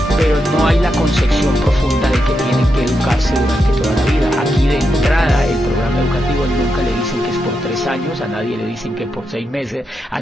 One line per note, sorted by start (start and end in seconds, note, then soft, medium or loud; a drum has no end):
0.00 1.62 D3 medium
0.00 1.62 F3 medium
0.00 5.25 G3 medium
0.00 5.25 A#3 medium
0.00 1.62 F4 medium
0.00 1.57 D5 loud
0.00 1.57 D6 loud
0.09 0.18 G1 medium
0.09 0.42 G2 medium
0.09 0.42 A#3 medium
0.09 0.42 D4 medium
0.09 0.17 F4 medium
0.09 0.42 F4 medium
0.09 0.42 G4 loud
0.09 0.17 F5 medium
0.09 tambourine medium
0.21 0.26 D4 loud
0.21 0.26 D5 medium
0.21 kick loud
0.21 clap loud
0.21 tambourine medium
0.35 tambourine soft
0.45 0.79 G2 loud
0.45 0.79 A#3 medium
0.45 0.79 D4 medium
0.45 0.53 F4 medium
0.45 0.79 F4 medium
0.45 0.79 G4 loud
0.45 0.53 F5 medium
0.45 open hi-hat loud
0.58 0.88 G#1 medium
0.58 0.62 D4 loud
0.58 0.62 D5 medium
0.58 tambourine medium
0.69 kick loud
0.69 tambourine medium
0.82 0.89 G2 medium
0.82 0.89 A#3 medium
0.82 0.89 D4 medium
0.82 0.89 F4 medium
0.82 0.89 G4 medium
0.82 0.89 F5 medium
0.82 tambourine soft
0.94 1.24 A#1 loud
0.94 0.98 D4 loud
0.94 0.98 D5 medium
0.94 open hi-hat loud
1.07 tambourine medium
1.18 1.26 F4 medium
1.18 1.26 F5 medium
1.18 kick loud
1.18 clap loud
1.18 tambourine medium
1.30 1.61 G1 medium
1.30 1.63 G2 medium
1.30 1.63 A#3 medium
1.30 1.63 D4 medium
1.30 1.35 D4 loud
1.30 1.63 F4 medium
1.30 1.63 G4 loud
1.30 1.35 D5 medium
1.30 tambourine soft
1.42 open hi-hat loud
1.55 1.62 F4 medium
1.55 1.62 F5 medium
1.55 tambourine medium
1.66 1.97 C2 loud
1.66 5.25 A#2 medium
1.66 5.25 C3 medium
1.66 1.74 C3 medium
1.66 1.74 A#3 medium
1.66 1.74 C4 medium
1.66 1.71 D#4 loud
1.66 5.25 D#4 medium
1.66 1.74 D#4 medium
1.66 1.74 G4 medium
1.66 2.10 C5 loud
1.66 1.71 D#5 medium
1.66 2.10 C6 loud
1.66 kick loud
1.66 tambourine medium
1.80 tambourine soft
1.90 1.98 G4 medium
1.90 1.98 G5 medium
1.90 open hi-hat loud
2.03 2.11 A#1 loud
2.03 2.36 C3 loud
2.03 2.36 A#3 medium
2.03 2.36 C4 medium
2.03 2.36 D#4 medium
2.03 2.07 D#4 loud
2.03 2.36 G4 loud
2.03 2.07 D#5 medium
2.03 tambourine medium
2.14 2.78 D5 loud
2.14 2.78 D6 medium
2.14 kick loud
2.14 clap loud
2.14 tambourine medium
2.27 2.35 G4 medium
2.27 2.35 G5 medium
2.27 tambourine soft
2.39 2.73 C3 loud
2.39 2.73 A#3 medium
2.39 2.73 C4 medium
2.39 2.44 D#4 loud
2.39 2.73 D#4 medium
2.39 2.73 G4 loud
2.39 2.44 D#5 medium
2.39 open hi-hat loud
2.51 2.82 C2 loud
2.51 tambourine medium
2.63 2.71 G4 medium
2.63 2.71 G5 medium
2.63 kick loud
2.63 tambourine medium
2.76 2.82 C3 medium
2.76 2.82 A#3 medium
2.76 2.82 C4 medium
2.76 2.82 D#4 medium
2.76 2.80 D#4 loud
2.76 2.82 G4 medium
2.76 2.80 D#5 medium
2.76 tambourine soft
2.87 3.18 A#1 medium
2.87 open hi-hat loud
3.00 3.07 G4 medium
3.00 3.07 G5 medium
3.00 tambourine medium
3.11 3.16 D#4 loud
3.11 3.16 D#5 medium
3.11 kick loud
3.11 clap loud
3.11 tambourine medium
3.24 3.54 C2 medium
3.24 3.57 C3 medium
3.24 3.57 A#3 medium
3.24 3.57 C4 medium
3.24 3.57 D#4 medium
3.24 3.57 G4 loud
3.24 tambourine soft
3.35 3.79 G4 medium
3.35 3.44 G4 medium
3.35 3.79 G5 medium
3.35 3.44 G5 medium
3.35 open hi-hat loud
3.48 3.53 D#4 loud
3.48 3.53 D#5 medium
3.48 tambourine medium
3.60 3.91 C2 medium
3.60 3.67 C3 medium
3.60 3.67 A#3 medium
3.60 3.67 C4 medium
3.60 3.67 D#4 medium
3.60 3.67 G4 medium
3.60 kick loud
3.60 tambourine medium
3.72 3.80 G4 medium
3.72 3.80 G5 medium
3.72 tambourine soft
3.84 3.89 D#4 loud
3.84 5.28 F4 loud
3.84 3.89 D#5 medium
3.84 5.28 F5 loud
3.84 open hi-hat loud
3.96 4.05 C2 medium
3.96 4.29 C3 loud
3.96 4.29 A#3 medium
3.96 4.29 C4 medium
3.96 4.29 D#4 medium
3.96 4.29 G4 loud
3.96 tambourine medium
4.08 4.16 G4 medium
4.08 4.16 G5 medium
4.08 kick loud
4.08 clap loud
4.08 tambourine medium
4.21 4.25 D#4 loud
4.21 4.25 D#5 medium
4.21 tambourine soft
4.32 4.66 C3 loud
4.32 4.66 A#3 medium
4.32 4.66 C4 loud
4.32 4.66 D#4 medium
4.32 4.66 G4 loud
4.32 clap soft
4.32 open hi-hat loud
4.45 4.75 D2 medium
4.45 4.52 G4 medium
4.45 4.52 G5 medium
4.45 tambourine medium
4.56 4.61 D#4 loud
4.56 4.61 D#5 medium
4.56 kick loud
4.56 tambourine medium
4.69 4.76 C3 medium
4.69 4.76 A#3 medium
4.69 4.76 C4 medium
4.69 4.76 D#4 medium
4.69 4.76 G4 loud
4.69 tambourine soft
4.81 5.11 G1 medium
4.81 4.93 G4 medium
4.81 4.93 G5 medium
4.81 open hi-hat loud
4.93 5.00 C3 medium
4.93 5.00 A#3 medium
4.93 5.00 C4 medium
4.93 5.04 D#4 loud
4.93 5.00 D#4 medium
4.93 5.00 A#4 loud
4.93 5.04 D#5 medium
4.93 tambourine medium
5.05 kick loud
5.05 clap loud
5.05 tambourine medium
5.17 5.28 G1 loud
5.17 5.24 C3 medium
5.17 5.24 A#3 medium
5.17 5.24 C4 medium
5.17 5.24 D#4 medium
5.17 5.24 G4 loud
5.17 5.28 D#5 loud
5.17 5.28 D#6 medium
5.17 tambourine soft
5.29 6.94 F1 loud
5.29 9.24 C3 medium
5.29 9.24 F3 medium
5.29 9.24 G#3 medium
5.29 9.24 C4 medium
5.29 9.24 F4 loud
5.29 9.24 F4 medium
5.29 5.74 F4 loud
5.29 9.24 G#4 medium
5.29 9.24 G#4 loud
5.29 9.24 F5 loud
5.29 kick loud
5.29 crash medium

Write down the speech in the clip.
pero no hay la concepción profunda de que tienen que educarse durante toda la vida. Aquí de entrada el programa educativo nunca le dicen que es por tres a nadie le dicen que es por seis meses, a